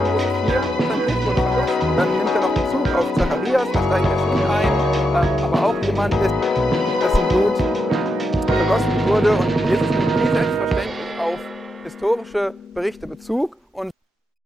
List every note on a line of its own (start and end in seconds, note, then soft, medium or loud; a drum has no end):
0.00 0.74 F#2 medium
0.00 1.36 F#3 medium
0.00 1.37 B3 medium
0.00 1.37 C#4 medium
0.00 1.38 D#4 medium
0.00 1.68 G#4 loud
0.00 3.35 B4 loud
0.00 3.77 B4 loud
0.00 3.35 B5 loud
0.05 0.22 C#4 soft
0.05 0.21 D#4 soft
0.05 0.21 G#4 medium
0.05 closed hi-hat medium
0.19 closed hi-hat loud
0.34 muted clean electric guitar stroke soft
0.34 closed hi-hat soft
0.48 0.69 C#4 medium
0.48 0.64 D#4 medium
0.48 0.64 A#4 medium
0.48 kick medium
0.48 closed hi-hat medium
0.62 muted clean electric guitar stroke medium
0.62 closed hi-hat medium
0.79 muted clean electric guitar stroke soft
0.79 snare loud
0.92 1.06 C#4 medium
0.92 1.07 D#4 medium
0.92 1.08 G#4 medium
0.92 closed hi-hat soft
1.08 1.32 A#1 loud
1.08 muted clean electric guitar stroke soft
1.08 closed hi-hat medium
1.22 muted clean electric guitar stroke soft
1.22 snare soft
1.22 closed hi-hat medium
1.36 1.62 B1 loud
1.36 1.59 F#3 medium
1.36 1.59 B3 medium
1.36 1.59 C#4 medium
1.36 1.59 D#4 medium
1.36 1.59 F#4 loud
1.36 muted clean electric guitar stroke soft
1.36 kick loud
1.36 closed hi-hat loud
1.51 1.65 C#4 medium
1.51 1.65 D#4 medium
1.51 1.66 G#4 medium
1.51 closed hi-hat soft
1.66 2.11 F#3 medium
1.66 2.11 B3 medium
1.66 2.11 C#4 medium
1.66 2.12 D#4 medium
1.66 2.12 G#4 loud
1.66 muted clean electric guitar stroke soft
1.66 closed hi-hat medium
1.81 1.94 D#2 medium
1.81 closed hi-hat soft
1.95 muted clean electric guitar stroke soft
1.95 snare loud
2.11 muted clean electric guitar stroke soft
2.11 closed hi-hat soft
2.25 3.14 F#3 medium
2.25 3.14 B3 medium
2.25 2.41 C#4 medium
2.25 3.14 C#4 medium
2.25 2.40 D#4 medium
2.25 3.14 D#4 medium
2.25 3.14 G#4 loud
2.25 2.39 G#4 medium
2.25 closed hi-hat medium
2.40 2.58 C#4 soft
2.40 2.57 D#4 medium
2.40 2.57 G#4 medium
2.40 closed hi-hat medium
2.56 kick loud
2.56 closed hi-hat loud
2.71 muted clean electric guitar stroke soft
2.71 closed hi-hat soft
2.85 3.06 C#4 medium
2.85 3.00 D#4 medium
2.85 3.00 A#4 medium
2.85 kick medium
2.85 closed hi-hat medium
3.00 muted clean electric guitar stroke soft
3.00 closed hi-hat medium
3.16 muted clean electric guitar stroke soft
3.16 snare loud
3.31 3.45 C#4 medium
3.31 3.45 D#4 medium
3.31 3.46 G#4 medium
3.31 closed hi-hat soft
3.45 3.53 F#4 medium
3.45 3.53 F#5 medium
3.45 muted clean electric guitar stroke soft
3.45 closed hi-hat medium
3.54 3.61 G#4 medium
3.54 3.61 G#5 medium
3.58 3.68 A#4 medium
3.58 3.67 A#5 medium
3.58 muted clean electric guitar stroke soft
3.58 closed hi-hat medium
3.68 3.75 B4 medium
3.68 3.75 B5 loud
3.74 4.60 F#1 loud
3.74 3.97 F#3 medium
3.74 3.97 A#3 medium
3.74 3.97 D#4 medium
3.74 3.97 E4 medium
3.74 3.97 G#4 loud
3.74 5.79 C#5 loud
3.74 5.79 C#6 loud
3.74 muted clean electric guitar stroke soft
3.74 kick loud
3.74 closed hi-hat loud
3.90 4.04 E4 medium
3.90 4.04 A#4 medium
3.90 4.05 D#5 medium
4.04 4.48 F#3 medium
4.04 4.48 A#3 medium
4.04 4.48 D#4 medium
4.04 4.48 E4 medium
4.04 4.49 G#4 loud
4.04 muted clean electric guitar stroke soft
4.04 kick medium
4.04 closed hi-hat medium
4.18 muted clean electric guitar stroke soft
4.18 closed hi-hat medium
4.34 muted clean electric guitar stroke soft
4.34 snare loud
4.49 muted clean electric guitar stroke soft
4.63 5.49 C#2 medium
4.63 5.51 F#3 loud
4.63 5.51 A#3 medium
4.63 5.51 D#4 medium
4.63 4.80 E4 medium
4.63 5.51 E4 medium
4.63 5.51 G#4 loud
4.63 4.79 A#4 medium
4.63 4.78 D#5 medium
4.63 kick loud
4.63 closed hi-hat medium
4.79 4.96 E4 soft
4.79 4.95 A#4 soft
4.79 4.95 D#5 medium
4.79 closed hi-hat medium
4.93 closed hi-hat loud
5.09 muted clean electric guitar stroke medium
5.22 5.43 E4 medium
5.22 5.38 A#4 medium
5.22 5.38 E5 medium
5.22 kick medium
5.22 closed hi-hat medium
5.38 muted clean electric guitar stroke soft
5.38 closed hi-hat medium
5.53 muted clean electric guitar stroke soft
5.53 snare loud
5.67 5.81 E4 medium
5.67 5.82 A#4 medium
5.67 5.83 D#5 medium
5.67 closed hi-hat soft
5.82 6.06 G1 medium
5.82 muted clean electric guitar stroke soft
5.82 closed hi-hat medium
5.95 muted clean electric guitar stroke soft
5.95 snare soft
5.95 closed hi-hat medium
6.11 6.36 G#1 loud
6.11 6.33 F#3 medium
6.11 6.34 A#3 medium
6.11 6.34 B3 medium
6.11 6.34 D#4 medium
6.11 6.34 G#4 medium
6.11 8.16 B4 loud
6.11 8.16 B5 loud
6.11 muted clean electric guitar stroke soft
6.11 kick loud
6.11 closed hi-hat medium
6.26 6.40 B3 medium
6.26 6.41 F#4 medium
6.26 6.42 A#4 medium
6.41 6.85 F#3 loud
6.41 6.85 G#3 medium
6.41 6.85 B3 medium
6.41 6.86 D#4 medium
6.41 6.86 B4 loud
6.41 muted clean electric guitar stroke soft
6.41 closed hi-hat medium
6.55 6.68 B1 medium
6.55 closed hi-hat soft
6.71 muted clean electric guitar stroke soft
6.71 snare loud
6.86 muted clean electric guitar stroke soft
6.86 snare soft
6.86 closed hi-hat soft
7.00 7.88 F#3 medium
7.00 7.88 G#3 medium
7.00 7.16 B3 medium
7.00 7.88 B3 medium
7.00 7.89 D#4 medium
7.00 7.15 F#4 medium
7.00 7.89 G#4 medium
7.00 7.14 A#4 medium
7.00 closed hi-hat medium
7.15 7.29 B3 soft
7.15 7.29 F#4 medium
7.15 7.30 A#4 medium
7.15 closed hi-hat medium
7.30 7.43 B2 medium
7.30 7.43 A#3 medium
7.30 7.43 D#4 medium
7.30 muted clean electric guitar stroke soft
7.30 kick loud
7.30 closed hi-hat loud
7.45 muted clean electric guitar stroke soft
7.59 7.72 B2 medium
7.59 7.72 A#3 medium
7.59 7.72 D#4 medium
7.59 kick loud
7.59 closed hi-hat medium
7.74 7.88 B3 medium
7.74 7.90 F#4 medium
7.74 7.90 A#4 medium
7.74 closed hi-hat medium
7.89 8.46 B2 medium
7.89 8.46 A#3 medium
7.89 8.46 D#4 medium
7.89 muted clean electric guitar stroke soft
7.89 snare loud
8.04 8.18 B3 medium
8.04 8.19 F#4 medium
8.04 8.20 A#4 medium
8.04 closed hi-hat soft
8.20 muted clean electric guitar stroke soft
8.20 closed hi-hat medium
8.33 muted clean electric guitar stroke soft
8.33 kick loud
8.33 snare soft
8.33 closed hi-hat medium
8.47 10.79 G#1 loud
8.47 10.79 B2 medium
8.47 10.78 G#3 medium
8.47 11.35 B3 medium
8.47 10.79 B3 medium
8.47 10.79 D#4 loud
8.47 10.79 F#4 medium
8.47 10.80 F#4 medium
8.47 11.35 F#4 medium
8.47 10.79 A#4 medium
8.47 10.79 D#5 medium
8.47 10.79 A#5 medium
8.47 kick loud
8.47 crash loud
8.51 10.81 A#4 medium
8.51 11.35 A#4 medium
8.80 snare soft
8.88 snare soft
8.97 snare medium
9.05 snare medium
9.13 snare medium
9.22 snare medium
9.30 snare medium
9.39 snare medium
9.48 snare medium
9.56 snare medium
9.65 snare medium
9.73 snare medium
9.81 snare medium
9.90 snare medium
9.99 snare medium
10.07 snare medium
10.16 snare loud
10.24 snare medium
10.33 snare medium
10.41 snare medium
10.71 kick loud
10.71 crash loud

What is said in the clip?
Mose 4, sein Blut wurde vergossen. Und dann nimmt er noch Bezug auf Zacharias, da steigen wir jetzt nicht ein, ähm, aber auch jemand, dessen Blut vergossen wurde. Und Jesus nimmt wie selbstverständlich auf historische Berichte Bezug und